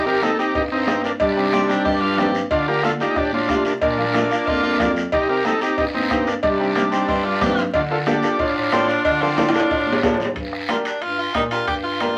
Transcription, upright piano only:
0.05 0.11 C4 medium
0.05 0.12 D#4 medium
0.05 0.12 G4 medium
0.22 0.28 C4 medium
0.22 0.28 D#4 medium
0.22 0.28 G4 medium
0.38 0.56 C4 medium
0.38 0.56 D#4 medium
0.38 0.56 G4 medium
0.88 1.05 C4 medium
0.88 1.05 D#4 medium
0.88 1.05 G4 medium
1.36 1.42 C4 medium
1.36 1.42 D#4 medium
1.36 1.43 G4 medium
1.52 1.58 C4 medium
1.52 1.59 D#4 medium
1.52 1.59 G4 medium
1.69 1.86 C4 medium
1.69 1.87 D#4 medium
1.69 1.87 G4 medium
2.18 2.35 C4 medium
2.18 2.35 D#4 medium
2.18 2.36 G4 medium
2.67 2.73 A3 medium
2.67 2.73 D4 medium
2.67 2.73 F4 medium
2.83 2.89 A3 medium
2.83 2.89 D4 medium
2.83 2.90 F4 medium
3.00 3.17 A3 medium
3.00 3.17 D4 medium
3.00 3.18 F4 medium
3.49 3.66 A3 medium
3.49 3.66 D4 medium
3.49 3.67 F4 medium
3.98 4.03 A#3 medium
3.98 4.04 D4 medium
3.98 4.04 F4 medium
4.14 4.20 A#3 medium
4.14 4.20 D4 medium
4.14 4.20 F4 medium
4.30 4.48 A#3 medium
4.30 4.48 D4 medium
4.30 4.48 F4 medium
4.80 4.97 A#3 medium
4.80 4.97 D4 medium
4.80 4.97 F4 medium
5.29 5.35 C4 medium
5.29 5.35 D#4 medium
5.29 5.35 G4 medium
5.45 5.51 C4 medium
5.45 5.51 D#4 medium
5.45 5.51 G4 medium
5.61 5.78 C4 medium
5.61 5.79 D#4 medium
5.61 5.79 G4 medium
6.10 6.27 C4 medium
6.10 6.28 D#4 medium
6.10 6.28 G4 medium
6.59 6.65 C4 medium
6.59 6.65 D#4 medium
6.59 6.65 G4 medium
6.76 6.81 C4 medium
6.76 6.82 D#4 medium
6.76 6.82 G4 medium
6.91 7.09 C4 medium
6.91 7.09 D#4 medium
6.91 7.09 G4 medium
7.41 7.58 C4 medium
7.41 7.58 D#4 medium
7.41 7.59 G4 medium
7.90 7.96 D4 medium
7.90 7.96 F4 medium
7.90 7.96 A4 medium
8.06 8.12 D4 medium
8.06 8.12 F4 medium
8.06 8.13 A4 medium
8.23 8.40 D4 medium
8.23 8.40 F4 medium
8.23 8.40 A4 medium
8.72 8.89 D4 medium
8.72 8.89 F4 medium
8.72 8.90 A4 medium
9.21 9.27 D4 medium
9.21 9.27 F4 medium
9.21 9.27 A4 medium
9.37 9.43 D4 medium
9.37 9.43 F4 medium
9.37 9.44 A4 loud
9.54 9.71 D4 medium
9.54 9.71 F4 medium
9.54 9.72 A4 medium
10.03 10.21 D4 medium
10.03 10.21 F4 medium
10.03 10.21 A4 medium
10.69 10.92 D4 medium
10.69 10.92 G4 medium
10.69 10.92 A#4 medium
11.35 11.41 D4 medium
11.35 11.41 G4 medium
11.35 11.41 A#4 medium
11.51 11.68 D4 medium
11.51 11.69 G4 medium
11.51 11.69 A#4 medium
12.00 12.18 D4 medium
12.00 12.18 G4 medium
12.00 12.18 A#4 medium

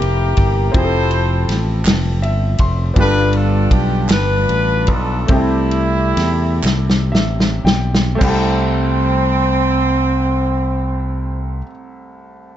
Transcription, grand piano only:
0.00 0.70 C3 medium
0.00 0.74 A#3 medium
0.00 0.70 C4 medium
0.00 0.72 E4 medium
0.00 0.75 G4 medium
0.00 0.75 A#4 medium
0.72 2.92 F3 medium
0.72 2.91 C4 medium
0.72 2.91 E4 medium
0.76 2.93 G4 medium
0.76 0.83 G#4 medium
0.84 2.97 A4 medium
2.22 2.57 E5 medium
2.60 2.94 C6 medium
2.94 4.05 G2 medium
2.94 5.24 B3 medium
2.94 5.25 D4 medium
2.94 5.26 F4 medium
2.98 5.26 G4 medium
2.98 5.27 A4 medium
5.26 6.60 C3 medium
5.26 8.14 A3 medium
5.26 8.17 C4 medium
5.26 8.17 E4 medium
5.32 8.18 G4 medium
5.32 8.19 A4 medium
7.12 7.61 E5 medium
7.65 8.17 G5 medium
8.15 11.56 A3 medium
8.15 11.59 C4 medium
8.21 11.62 C2 medium
8.21 11.62 E4 medium
8.21 11.65 G4 medium
8.28 11.68 A4 loud

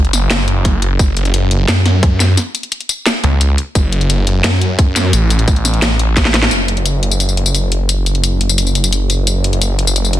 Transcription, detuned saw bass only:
0.00 0.98 F#1 loud
0.99 1.50 F#1 loud
1.51 1.67 F#1 loud
1.68 2.02 F#2 loud
2.03 2.19 F#2 loud
2.20 2.36 F#2 loud
3.24 3.57 C#2 loud
3.75 4.26 F#1 loud
4.27 4.43 F#1 loud
4.44 4.77 F#2 loud
4.79 4.95 F#2 loud
4.96 5.12 F#2 loud
5.13 6.50 A1 loud
6.51 10.20 F#1 medium

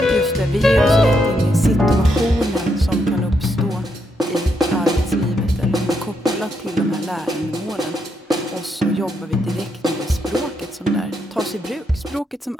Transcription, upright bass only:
0.09 0.34 E2 medium
0.35 0.60 C#2 medium
0.60 0.69 B1 medium
0.69 0.77 A1 medium
0.78 0.86 G#1 medium
0.87 1.11 A1 loud
1.12 1.37 A#1 medium
1.38 1.63 G#1 medium
1.63 1.88 A#1 loud
1.89 2.14 D2 medium

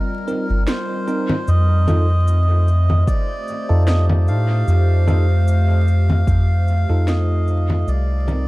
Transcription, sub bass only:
0.49 0.66 G1 medium
1.48 3.04 F2 loud
3.70 4.29 F2 loud
4.28 4.64 A2 medium
4.68 6.24 F2 loud
6.27 6.85 F2 medium
6.89 7.84 F2 medium
7.87 8.48 C2 loud

